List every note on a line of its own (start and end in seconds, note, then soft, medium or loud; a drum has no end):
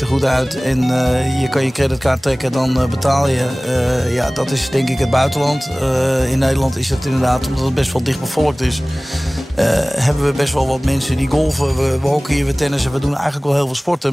0.00 0.19 A4 medium
0.08 0.19 E2 medium
0.08 hi-hat pedal medium
0.08 ride medium
0.23 0.47 B4 medium
0.30 0.47 C#3 medium
0.30 0.47 F#3 medium
0.30 0.47 B3 medium
0.30 0.48 E4 medium
0.30 0.48 A4 medium
0.30 muted slap bass stroke soft
0.30 kick medium
0.30 hi-hat pedal medium
0.30 ride medium
0.45 0.55 E3 medium
0.45 0.58 C#5 medium
0.45 ride medium
0.54 0.86 C#3 medium
0.54 0.87 F#3 medium
0.54 0.87 B3 medium
0.54 0.87 E4 medium
0.54 0.87 G#4 medium
0.54 snare medium
0.54 hi-hat pedal medium
0.54 ride medium
0.59 0.65 D5 medium
0.70 muted slap bass stroke soft
0.70 kick medium
0.81 1.03 E3 medium
0.81 1.51 F#5 medium
0.81 hi-hat pedal medium
0.81 ride medium
0.95 ride medium
1.04 1.39 E2 medium
1.04 1.67 C#3 medium
1.04 1.67 F#3 medium
1.04 1.67 B3 medium
1.04 1.68 E4 medium
1.04 1.68 F#4 medium
1.04 kick loud
1.04 hi-hat pedal medium
1.04 ride medium
1.31 hi-hat pedal medium
1.31 ride medium
1.43 1.65 G#2 medium
1.43 snare soft
1.43 ride medium
1.55 snare loud
1.55 hi-hat pedal medium
1.55 ride medium
1.78 1.90 E2 medium
1.78 hi-hat pedal medium
1.78 ride medium
1.92 kick medium
2.03 2.15 E2 medium
2.03 hi-hat pedal medium
2.03 ride medium
2.26 2.43 C#3 medium
2.26 2.43 F#3 medium
2.26 2.43 B3 medium
2.26 2.43 E4 medium
2.26 2.44 A4 medium
2.26 2.50 F#5 medium
2.26 muted slap bass stroke soft
2.26 kick medium
2.26 hi-hat pedal medium
2.26 ride medium
2.41 2.51 E3 medium
2.41 ride medium
2.50 2.76 C#3 medium
2.50 2.76 F#3 medium
2.50 2.76 B3 medium
2.50 2.76 E4 medium
2.50 2.77 B4 medium
2.50 2.74 E5 medium
2.50 snare loud
2.50 hi-hat pedal medium
2.50 ride medium
2.65 muted slap bass stroke soft
2.75 2.99 F2 medium
2.75 3.54 D3 medium
2.75 3.54 G3 medium
2.75 3.55 C4 medium
2.75 3.55 F4 medium
2.75 3.55 A#4 medium
2.75 2.99 D#5 medium
2.75 kick medium
2.75 hi-hat pedal medium
2.75 ride medium
2.90 ride medium
3.01 3.34 F2 medium
3.01 hi-hat pedal medium
3.01 ride medium
3.25 3.64 C5 medium
3.25 hi-hat pedal medium
3.25 ride medium
3.38 3.60 A2 medium
3.38 snare soft
3.38 ride medium
3.50 snare medium
3.50 hi-hat pedal medium
3.50 ride medium
3.63 3.88 A4 medium
3.74 3.86 F2 medium
3.74 hi-hat pedal medium
3.74 ride medium
3.88 4.21 A#4 medium
3.88 kick medium
3.88 ride medium
3.99 4.10 F2 medium
3.99 hi-hat pedal medium
3.99 ride medium
4.23 4.39 D3 medium
4.23 4.39 G3 medium
4.23 4.40 C4 medium
4.23 4.40 F4 medium
4.23 4.40 G4 medium
4.23 4.47 D#5 medium
4.23 muted slap bass stroke soft
4.23 kick medium
4.23 hi-hat pedal medium
4.23 ride medium
4.36 4.47 F3 medium
4.36 snare soft
4.36 ride medium
4.47 4.78 D3 medium
4.47 4.79 G3 medium
4.47 4.79 C4 medium
4.47 4.79 F4 medium
4.47 4.80 G4 medium
4.47 4.73 C5 medium
4.47 snare medium
4.47 hi-hat pedal medium
4.47 ride medium
4.61 muted slap bass stroke soft
4.61 kick medium
4.72 4.94 F3 medium
4.72 5.83 F5 medium
4.72 snare soft
4.72 hi-hat pedal medium
4.72 ride medium
4.86 ride medium
4.95 5.31 F2 medium
4.95 5.58 D3 medium
4.95 5.59 G3 medium
4.95 5.58 C4 medium
4.95 5.59 F4 medium
4.95 5.59 A#4 medium
4.95 kick loud
4.95 hi-hat pedal medium
4.95 ride medium
5.22 hi-hat pedal medium
5.22 ride medium
5.34 5.56 A2 medium
5.34 ride medium
5.46 snare medium
5.46 hi-hat pedal medium
5.46 ride medium
5.70 5.82 F2 medium
5.70 hi-hat pedal medium
5.70 ride medium
5.83 6.40 D#5 medium
5.83 kick medium
5.94 6.05 F2 medium
5.94 hi-hat pedal medium
5.94 ride medium
6.18 6.41 D2 medium
6.18 6.35 D3 medium
6.18 6.35 G3 medium
6.18 6.35 C4 medium
6.18 6.35 F4 medium
6.18 6.36 A#4 medium
6.18 kick medium
6.18 hi-hat pedal medium
6.18 ride medium
6.32 snare soft
6.32 ride medium
6.42 6.65 D#2 medium
6.42 6.74 D3 medium
6.42 6.74 G3 medium
6.42 6.74 C4 medium
6.42 6.75 F4 medium
6.42 6.75 C5 medium
6.42 snare loud
6.42 hi-hat pedal medium
6.42 ride medium
6.56 kick medium
6.68 6.90 F2 medium
6.68 hi-hat pedal medium
6.68 ride medium
6.81 ride medium
6.91 7.04 F2 medium
6.91 7.54 D3 medium
6.91 7.54 G3 medium
6.91 7.55 C4 medium
6.91 7.17 E4 medium
6.91 7.55 F4 medium
6.91 7.55 A4 medium
6.91 kick loud
6.91 crash medium
7.16 7.28 F2 medium
7.16 7.86 G4 loud
7.16 hi-hat pedal medium
7.16 ride medium
7.30 muted slap bass stroke soft
7.30 kick medium
7.30 snare soft
7.41 7.53 C2 medium
7.41 snare loud
7.41 ride medium
7.54 8.08 F2 medium
7.54 kick medium
7.54 snare soft
7.66 hi-hat pedal medium
7.66 ride medium
7.78 kick medium
7.78 snare soft
7.78 ride medium
7.90 8.13 F4 medium
7.90 ride medium
8.13 8.45 D3 medium
8.13 8.26 F3 loud
8.13 8.45 G3 medium
8.13 8.45 C4 medium
8.13 8.45 F4 medium
8.13 8.46 A4 medium
8.13 hi-hat pedal medium
8.13 ride medium
8.28 ride medium
8.39 8.50 D2 medium
8.39 snare loud
8.39 ride medium
8.62 8.97 D#2 medium
8.62 9.41 C3 medium
8.62 9.41 F3 medium
8.62 9.41 A#3 medium
8.62 9.41 D#4 medium
8.62 9.42 G4 medium
8.62 kick loud
8.62 hi-hat pedal medium
8.62 ride medium
8.77 snare soft
8.77 ride medium
8.89 ride medium
9.01 muted slap bass stroke soft
9.13 9.24 D#2 medium
9.13 hi-hat pedal medium
9.13 ride medium
9.25 9.36 D#2 medium
9.25 kick medium
9.25 snare soft
9.25 ride medium
9.37 snare loud
9.37 ride medium
9.50 muted slap bass stroke soft
9.50 kick medium
9.61 9.83 D#3 medium
9.61 hi-hat pedal medium
9.61 ride medium
9.74 kick medium
9.74 snare soft
9.74 ride medium
9.86 10.10 G4 medium
9.86 ride medium
10.09 10.22 A#1 medium
10.09 10.41 C3 medium
10.09 10.41 F3 medium
10.09 10.41 A#3 medium
10.09 10.41 D#4 medium
10.09 10.79 A#4 medium
10.09 hi-hat pedal medium
10.09 ride medium
10.24 muted slap bass stroke soft
10.24 ride medium
10.35 10.46 D#3 medium
10.35 snare medium
10.35 ride medium
10.47 10.69 D2 loud
10.58 10.74 C3 medium
10.58 10.74 F3 medium
10.58 10.75 A#3 medium
10.58 10.75 D#4 medium
10.58 10.75 F4 medium
10.58 kick medium
10.58 hi-hat pedal medium
10.58 ride medium
10.72 muted slap bass stroke soft
10.72 snare soft
10.83 10.95 E2 medium
10.83 11.45 C#3 medium
10.83 11.46 F#3 medium
10.83 11.46 B3 medium
10.83 11.46 E4 medium
10.83 11.53 G#4 medium
10.83 kick loud
10.83 ride medium
11.08 11.19 E2 medium
11.08 hi-hat pedal medium
11.08 ride medium
11.21 muted slap bass stroke soft
11.21 kick medium
11.21 snare soft
11.32 11.43 B1 medium
11.32 snare loud
11.32 ride medium
11.45 11.99 E2 medium
11.45 kick medium
11.45 snare soft
11.57 12.06 F#4 medium
11.57 hi-hat pedal medium
11.57 ride medium
11.70 kick medium
11.70 snare soft
11.70 ride medium
11.82 ride medium
12.05 12.36 C#3 medium
12.05 12.17 E3 loud
12.05 12.36 F#3 medium
12.05 12.37 B3 medium
12.05 12.37 E4 medium
12.05 12.37 F#4 medium
12.05 hi-hat pedal medium
12.05 ride medium
12.18 snare soft
12.18 ride medium
12.29 12.52 B1 medium
12.29 snare loud
12.29 ride medium
12.53 12.69 C#3 medium
12.53 12.70 F#3 medium
12.53 12.70 B3 medium
12.53 12.70 E4 medium
12.53 12.70 A#4 medium
12.53 kick medium
12.53 hi-hat pedal medium
12.53 ride medium
12.67 snare soft
12.67 ride medium
12.78 12.90 C2 loud
12.78 13.11 B2 medium
12.78 13.11 E3 medium
12.78 13.11 A3 medium
12.78 13.11 D4 medium
12.78 13.11 G4 medium
12.78 kick loud
12.78 ride medium
12.92 muted slap bass stroke soft
13.03 13.11 C2 medium
13.03 13.11 B4 loud
13.03 hi-hat pedal medium
13.03 ride medium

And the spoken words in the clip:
er goed uit. En eh, je kan je creditcard trekken, dan eh, betaal je. Eh, ja, dat is denk ik het buitenland. Eh, in Nederland is het inderdaad, omdat het best wel dicht bevolkt is. Eh, hebben we best wel wat mensen die golven, we, we hockeyen, we tennissen. We doen eigenlijk wel heel veel sporten.